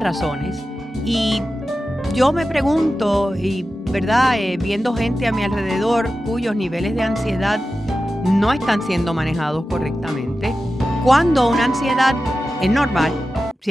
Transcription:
Already playing: fingered electric bass B1, tine electric piano D3 A3 B3 C#4 F#4 A4, grand piano A5
0.14 grand piano G5
0.20 grand piano F#5, muted fingered electric bass stroke, kick, closed hi-hat
0.41 fingered electric bass D2
0.57 closed hi-hat
0.78 muted fingered electric bass stroke, cross-stick
0.93 fingered electric bass C#2, tine electric piano C#3 A3 B3 C#4 F#4, closed hi-hat
1.00 tine electric piano D4
1.14 grand piano E5
1.30 fingered electric bass B1, cross-stick, closed hi-hat
1.62 grand piano C#5
1.68 grand piano D5, closed hi-hat
1.87 fingered electric bass F1
1.98 tine electric piano E3, grand piano C5
2.03 fingered electric bass F#1, tine electric piano G3 A#3 C#4 F#4, grand piano C#5, kick, closed hi-hat
2.24 closed hi-hat
2.41 grand piano E5, closed hi-hat
2.60 kick
2.75 tine electric piano E3 G3 A#3 C#4 G4, grand piano C#5, cross-stick, closed hi-hat
3.13 muted fingered electric bass stroke, kick, closed hi-hat
3.35 fingered electric bass G1
3.50 closed hi-hat
3.71 muted fingered electric bass stroke
3.86 fingered electric bass F#1, tine electric piano E3 G3 A#3 C#4 F#4, kick, closed hi-hat
4.24 cross-stick, closed hi-hat
4.60 kick, open hi-hat
4.95 fingered electric bass B1, tine electric piano D3 A3 B3 C#4 F#4, clean electric guitar D4 F#4 A4, kick, closed hi-hat
5.16 muted clean electric guitar stroke, closed hi-hat
5.32 grand piano B5, muted clean electric guitar stroke, closed hi-hat
5.52 clean electric guitar D4 F#4 A4, kick
5.68 tine electric piano D3 A3 B3 C#4 E4, grand piano A5, muted clean electric guitar stroke, cross-stick, closed hi-hat
5.78 tine electric piano F#4
5.88 clean electric guitar D4 F#4 A4
6.05 grand piano F#5, muted clean electric guitar stroke, muted fingered electric bass stroke, kick, closed hi-hat
6.25 fingered electric bass D2, muted clean electric guitar stroke, closed hi-hat
6.42 muted clean electric guitar stroke, closed hi-hat
6.62 muted clean electric guitar stroke, muted fingered electric bass stroke, cross-stick
6.78 fingered electric bass C#2, tine electric piano A3 B3 C#4 D4, closed hi-hat
6.88 tine electric piano E4
6.98 clean electric guitar D4 F#4 A4, grand piano E5
7.16 fingered electric bass B1, muted clean electric guitar stroke, cross-stick, closed hi-hat
7.36 muted clean electric guitar stroke
7.52 clean electric guitar D4 F#4 A4, grand piano F#5, open hi-hat
7.72 fingered electric bass G#1, muted clean electric guitar stroke
7.86 fingered electric bass A1, tine electric piano E3 A3 B3 D4 G4, clean electric guitar D4 G4 A4, grand piano G5, kick, closed hi-hat
8.08 muted clean electric guitar stroke, closed hi-hat
8.24 grand piano A5, muted clean electric guitar stroke, closed hi-hat
8.43 clean electric guitar D4 G4 A4, kick
8.59 tine electric piano E3 A3 B3 D4 A4, muted clean electric guitar stroke, cross-stick, closed hi-hat
8.64 grand piano D6
8.80 clean electric guitar D4 G4 A4
8.97 muted clean electric guitar stroke, muted fingered electric bass stroke, kick, closed hi-hat
9.16 fingered electric bass B1, muted clean electric guitar stroke
9.33 muted clean electric guitar stroke, closed hi-hat
9.54 muted fingered electric bass stroke, muted clean electric guitar stroke
9.69 fingered electric bass A1, tine electric piano E3 A3 B3 D4 G4, clean electric guitar D4 G4 A4, kick, closed hi-hat
9.90 muted clean electric guitar stroke
10.07 muted clean electric guitar stroke, cross-stick, closed hi-hat
10.27 fingered electric bass G1, muted clean electric guitar stroke
10.43 fingered electric bass A1, clean electric guitar D4 G4 A4, kick, open hi-hat
10.63 fingered electric bass A#1, muted clean electric guitar stroke
10.79 fingered electric bass B1, tine electric piano D3 A3 B3 C#4 F#4, horn section F#3 B3 D4 F#4, clean electric guitar D4 F#4 A4, string section D4 B4 F#5, grand piano A5, kick, crash
11.01 muted clean electric guitar stroke
11.17 muted clean electric guitar stroke, closed hi-hat
11.37 clean electric guitar D4 F#4 A4
11.51 tine electric piano C#3 A3 B3 C#4 F#4, grand piano B5, muted clean electric guitar stroke, snare, closed hi-hat
11.57 tine electric piano D3
11.73 clean electric guitar D4 F#4 A4
11.89 grand piano B5, muted fingered electric bass stroke, closed hi-hat
12.09 fingered electric bass D2, muted clean electric guitar stroke
12.25 grand piano A5, muted clean electric guitar stroke, kick, closed hi-hat
12.46 muted clean electric guitar stroke, muted fingered electric bass stroke, snare
12.62 fingered electric bass C#2, closed hi-hat
12.83 clean electric guitar D4 F#4 A4
12.97 fingered electric bass B1, grand piano F#5, snare, closed hi-hat
13.19 muted clean electric guitar stroke
13.35 clean electric guitar D4 F#4 A4, grand piano E5, kick, open hi-hat

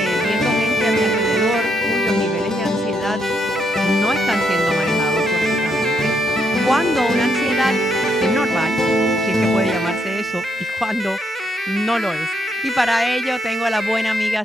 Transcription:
Already playing: steel-string acoustic guitar D4 F#4 A4
0.06 bagpipes B4
0.13 steel-string acoustic guitar D4 F#4 A4
0.21 steel-string acoustic guitar A3 D4, bagpipes C5 D5
0.25 steel-string acoustic guitar F#4 A4
0.40 steel-string acoustic guitar D3 A3 D4 F#4 A4, bagpipes D5
0.50 steel-string acoustic guitar D4 F#4 A4
0.69 steel-string acoustic guitar D4 F#4 A4
0.77 steel-string acoustic guitar A3 D4 F#4 A4, bagpipes B4
0.94 steel-string acoustic guitar D3 A3 D4 F#4 A4, bagpipes B4 C5
1.05 steel-string acoustic guitar D4 F#4 A4
1.14 bagpipes A4 B4
1.25 steel-string acoustic guitar D4 F#4 A4
1.33 steel-string acoustic guitar A3 D4 F#4 A4, bagpipes A4
1.52 steel-string acoustic guitar G3 D4 G4 B4, bagpipes G4
1.62 steel-string acoustic guitar D4 G4 B4
1.81 steel-string acoustic guitar D4 G4 B4
1.89 steel-string acoustic guitar G3 D4 G4 B4
2.07 steel-string acoustic guitar G3 D4 G4 B4
2.17 steel-string acoustic guitar D4 G4 B4
2.38 steel-string acoustic guitar D4 G4 B4
2.48 steel-string acoustic guitar G3 D4 G4 B4
2.65 steel-string acoustic guitar G3 D4 G4 B4
2.74 steel-string acoustic guitar D4 G4 B4
2.93 steel-string acoustic guitar D4 G4 B4
3.01 steel-string acoustic guitar G3 D4 G4 B4
3.19 steel-string acoustic guitar G3 D4 G4 B4, bagpipes B4
3.30 steel-string acoustic guitar D4 G4 B4
3.49 steel-string acoustic guitar D4 G4 B4
3.56 steel-string acoustic guitar G3 D4, bagpipes E5
3.60 steel-string acoustic guitar G4 B4, bagpipes D5
3.74 steel-string acoustic guitar G3 D4 G4 B4, bagpipes D5 E5
3.86 steel-string acoustic guitar D4 G4 B4
4.05 steel-string acoustic guitar D4 G4 B4
4.14 steel-string acoustic guitar G3 D4 G4 B4, bagpipes F#5
4.31 steel-string acoustic guitar G3 D4 G4 B4, bagpipes E5
4.41 steel-string acoustic guitar D4 G4 B4
4.58 steel-string acoustic guitar D4 G4 B4
4.68 steel-string acoustic guitar G3 D4 G4 B4, bagpipes D5
4.83 steel-string acoustic guitar D3 A3, bagpipes E5
4.87 steel-string acoustic guitar D4 F#4 A4, bagpipes D5
4.96 steel-string acoustic guitar D4 A4
5.16 steel-string acoustic guitar D4 F#4 A4, bagpipes E5
5.20 bagpipes D5
5.24 steel-string acoustic guitar A3 D4 F#4 A4, bagpipes C5
5.41 steel-string acoustic guitar D3 A3 D4 F#4 A4
5.46 bagpipes D5
5.51 steel-string acoustic guitar D4 F#4 A4
5.58 bagpipes C5
5.66 bagpipes D5
5.71 steel-string acoustic guitar D4 F#4 A4
5.79 steel-string acoustic guitar A3 D4 F#4 A4
5.85 bagpipes C5
5.99 steel-string acoustic guitar D3 A3 D4 F#4 A4, bagpipes D5
6.08 steel-string acoustic guitar D4 F#4 A4
6.28 steel-string acoustic guitar D4 F#4 A4
6.36 steel-string acoustic guitar A3 D4 F#4 A4, bagpipes E5
6.41 bagpipes D5
6.54 steel-string acoustic guitar G3 B3 D4 G4 A4, bagpipes B4
6.64 steel-string acoustic guitar D4 G4 A4
6.83 steel-string acoustic guitar D4 G4 A4
6.92 steel-string acoustic guitar B3 D4 G4 A4
6.98 bagpipes C5
7.09 steel-string acoustic guitar G3 B3 D4 G4 A4
7.15 bagpipes D5
7.20 steel-string acoustic guitar D4 G4 A4
7.35 bagpipes F#4, steel-string acoustic guitar A4
7.41 steel-string acoustic guitar D4 G4
7.48 steel-string acoustic guitar B3 D4 G4 A4
7.52 bagpipes G4
7.65 steel-string acoustic guitar G3 B3 D4 G4 A4
7.71 bagpipes A4
7.75 steel-string acoustic guitar D4 G4 A4
7.91 steel-string acoustic guitar A4, bagpipes B4
7.95 steel-string acoustic guitar D4 G4
8.02 steel-string acoustic guitar B3 D4 G4 A4, bagpipes D5
8.08 bagpipes B4
8.20 steel-string acoustic guitar A2 E3 A3 C4 E4 A4, bagpipes D5
8.26 bagpipes A4
8.31 steel-string acoustic guitar A3 E4 A4
8.50 steel-string acoustic guitar A3 C4 E4 A4
8.58 steel-string acoustic guitar A3 C4 E4 A4
8.77 steel-string acoustic guitar A2 E3 A3 C4 E4 A4
8.87 steel-string acoustic guitar A3 C4 E4 A4
9.06 steel-string acoustic guitar A3 C4 E4 A4
9.15 steel-string acoustic guitar A3 C4 E4 A4
9.34 steel-string acoustic guitar A2 E3 A3 C4 E4 A4
9.43 steel-string acoustic guitar A3 C4 E4 A4
9.62 steel-string acoustic guitar A3 C4 E4 A4
9.68 steel-string acoustic guitar A3, bagpipes G4 B4
9.73 steel-string acoustic guitar C4 E4 A4
9.85 bagpipes A4 B4
10.44 bagpipes C5
11.00 bagpipes B4
11.18 bagpipes A4 D5
11.35 bagpipes B4
11.40 bagpipes F#4
11.57 bagpipes G4
11.76 bagpipes F#4
11.94 bagpipes E4
12.11 bagpipes F#4
12.33 bagpipes G4
12.48 bagpipes A4
12.52 bagpipes G4
12.69 bagpipes B4
13.07 bagpipes G4
13.24 bagpipes A4
13.76 bagpipes C5 D5

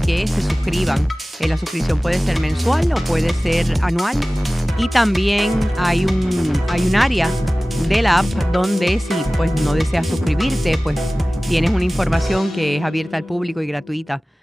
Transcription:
0.03 wobble bass E1, kick, closed hi-hat, tambourine, shaker
0.17 closed hi-hat, tambourine
0.27 open hi-hat, tambourine, shaker
0.40 wobble bass G1, snare, tambourine
0.50 kick, snare, closed hi-hat, open hi-hat, tambourine
0.63 closed hi-hat, tambourine
0.73 wobble bass E1, open hi-hat, tambourine, shaker
0.87 wobble bass D2, closed hi-hat, tambourine
0.96 wobble bass E1, kick, closed hi-hat, tambourine, shaker
1.10 tambourine, high woodblock
1.20 open hi-hat, tambourine, shaker
1.33 snare, closed hi-hat, tambourine
1.43 kick, snare, closed hi-hat, tambourine, shaker
1.57 tambourine
1.66 snare, open hi-hat, tambourine, shaker
1.80 wobble bass E1, closed hi-hat, tambourine
1.89 kick, closed hi-hat, tambourine, shaker
2.03 wobble bass F#1, closed hi-hat, tambourine
2.13 open hi-hat, tambourine, shaker
2.26 snare, tambourine
2.36 kick, snare, closed hi-hat, shaker
2.50 wobble bass E2, closed hi-hat, tambourine
2.59 open hi-hat, tambourine, shaker
2.73 snare, closed hi-hat, tambourine
2.82 wobble bass E1, kick, closed hi-hat, tambourine, shaker
2.96 wobble bass E1, snare, closed hi-hat, tambourine, high woodblock
3.06 open hi-hat, tambourine, shaker
3.19 closed hi-hat, tambourine
3.29 kick, snare, closed hi-hat, tambourine, shaker
3.43 wobble bass E1, closed hi-hat, tambourine
3.52 open hi-hat, tambourine, shaker
3.66 closed hi-hat, tambourine
3.75 wobble bass G1, kick, closed hi-hat, tambourine, shaker
3.89 closed hi-hat, tambourine
3.99 open hi-hat, tambourine, high woodblock, shaker
4.12 wobble bass E1, closed hi-hat, tambourine
4.22 wobble bass G1, snare, closed hi-hat, open hi-hat, tambourine
4.36 closed hi-hat, tambourine
4.45 wobble bass E1, snare, open hi-hat, tambourine, shaker
4.59 closed hi-hat, tambourine
4.69 wobble bass E1, analog synth pad G3 E4 F#4 B4, synth stab E4 F#4 G4 B4, kick, closed hi-hat, sub drop, shaker
4.82 high woodblock
4.92 open hi-hat, shaker
5.05 snare, closed hi-hat
5.15 kick, snare, closed hi-hat, shaker
5.29 closed hi-hat
5.38 synth stab E4 F#4 G4 B4, snare, open hi-hat, shaker
5.52 wobble bass E1, closed hi-hat
5.62 synth stab E4 F#4 G4 B4, kick, closed hi-hat, shaker
5.75 wobble bass F#1, closed hi-hat
5.85 open hi-hat, shaker
5.98 snare, closed hi-hat
6.08 kick, snare, closed hi-hat, shaker
6.22 wobble bass E2, closed hi-hat
6.31 open hi-hat, shaker
6.45 snare, closed hi-hat
6.55 wobble bass E1, synth stab E4 F#4 G4 B4, kick, closed hi-hat, shaker
6.68 wobble bass E1, snare, closed hi-hat, high woodblock
6.78 open hi-hat, shaker
6.91 closed hi-hat
7.01 kick, snare, closed hi-hat, shaker
7.15 wobble bass E1, closed hi-hat
7.24 synth stab E4 F#4 G4 B4, open hi-hat, shaker
7.38 closed hi-hat
7.48 wobble bass E1, synth stab E4 F#4 G4 B4, kick, closed hi-hat, shaker
7.61 closed hi-hat
7.71 open hi-hat, shaker
7.84 wobble bass G1, snare, closed hi-hat
7.94 kick, snare, closed hi-hat, open hi-hat
8.08 closed hi-hat
8.17 wobble bass E1, open hi-hat, shaker
8.31 wobble bass D2, closed hi-hat
8.41 wobble bass E1, synth stab E4 F#4 G4 B4, analog synth pad G4, kick, closed hi-hat
8.54 high woodblock
8.64 open hi-hat
8.77 closed hi-hat
8.87 kick, snare, closed hi-hat
9.01 closed hi-hat
9.10 synth stab E4 F#4 G4 B4, snare, open hi-hat
9.24 wobble bass E1, closed hi-hat
9.34 synth stab E4 F#4 G4 B4, kick, closed hi-hat
9.47 wobble bass F#1, closed hi-hat
9.57 open hi-hat
9.71 closed hi-hat
9.80 kick, snare, closed hi-hat
9.94 wobble bass E2, closed hi-hat
10.03 open hi-hat
10.17 closed hi-hat
10.27 wobble bass E1, synth stab E4 F#4 G4 B4, kick, closed hi-hat
10.40 wobble bass E1, snare, closed hi-hat, high woodblock
10.50 open hi-hat
10.64 closed hi-hat
10.73 kick, snare, closed hi-hat
10.87 wobble bass E1, closed hi-hat
10.96 synth stab E4 F#4 G4 B4, open hi-hat
11.10 closed hi-hat
11.20 wobble bass E1, synth stab E4 F#4 G4 B4, kick, closed hi-hat
11.33 closed hi-hat
11.43 open hi-hat
11.57 closed hi-hat
11.66 wobble bass D2, kick, snare, closed hi-hat
11.80 closed hi-hat
11.89 wobble bass E1, open hi-hat
12.03 closed hi-hat
12.13 wobble bass E1, analog synth pad G3 E4 F#4 B4, synth stab E4 F#4 G4 B4, kick, crash

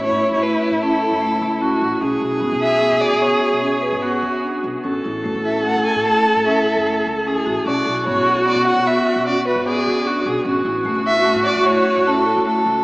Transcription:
Already playing: viola E4
0.04 marimba A3, violin C#5
0.12 upright bass A2
0.24 marimba E4
0.32 upright bass A2, violin C#5
0.42 marimba A3, violin B4
0.63 marimba E4
0.71 upright bass A2
0.83 marimba C#4, violin A4
1.03 marimba A4
1.11 upright bass F#1
1.22 marimba A3
1.42 upright bass C#2, marimba E4
1.61 marimba C#4, viola F#4
1.81 upright bass A1, marimba F#4
2.01 upright bass B1, marimba C#4, viola G#4
2.21 upright bass B1, marimba F#4
2.40 upright bass G#1, marimba B3
2.52 upright bass B1
2.61 marimba F#4, violin E5
2.81 marimba B3
2.92 upright bass B2
3.01 marimba F#4, violin D5
3.13 upright bass B2
3.21 marimba B3, violin C#5
3.42 marimba F#4
3.53 upright bass B2
3.61 marimba C#4
3.82 marimba B4
3.92 upright bass G#1
4.02 marimba B3, viola F#4
4.23 upright bass D2, marimba F#4
4.43 marimba D4
4.64 upright bass B1, marimba F#4
4.84 upright bass A1, marimba C#4, viola A4
5.04 upright bass A1, marimba E4
5.24 upright bass F#1, marimba A3
5.35 upright bass A1
5.45 marimba E4, violin E5
5.65 marimba A3, violin F#5
5.75 upright bass A2
5.85 marimba E4, violin G#5
5.96 upright bass A2
6.05 marimba A3, violin A5
6.27 marimba E4
6.36 upright bass A2
6.46 marimba C#4, violin E5
6.65 marimba A4
6.77 upright bass F#1
6.86 marimba A3
7.06 upright bass C#2, marimba E4
7.26 marimba C#4, viola G#4
7.46 upright bass A1, marimba F#4
7.66 upright bass B1, marimba C#4, viola F#4, violin D5
7.86 upright bass B1, marimba F#4
8.06 upright bass G#1, marimba B3, violin C#5
8.16 upright bass B1
8.26 marimba F#4
8.46 marimba B3, violin D5
8.55 upright bass B2
8.66 marimba F#4, violin F#5
8.76 upright bass B2
8.86 marimba B3, violin E5
9.07 marimba F#4
9.16 upright bass B2
9.27 marimba C#4, violin D5
9.46 marimba B4, violin B4
9.55 upright bass G#1
9.66 marimba B3, viola G#4, violin D5
9.86 upright bass D2, marimba F#4
10.05 marimba D4, viola F#4
10.25 upright bass B1, marimba F#4, viola G#4
10.45 upright bass A1, marimba C#4, viola F#4
10.65 upright bass A1, marimba E4
10.85 upright bass F#1, marimba A3
10.95 upright bass A1
11.06 marimba E4, violin E5
11.26 marimba A3
11.35 upright bass A2
11.45 marimba E4, violin D5
11.56 upright bass A2
11.66 marimba A3, violin C#5
11.86 marimba E4
11.96 upright bass A2
12.07 marimba C#4, violin A4
12.26 marimba A4
12.36 upright bass F#1
12.46 marimba A3, violin A4
12.66 upright bass C#2, marimba E4

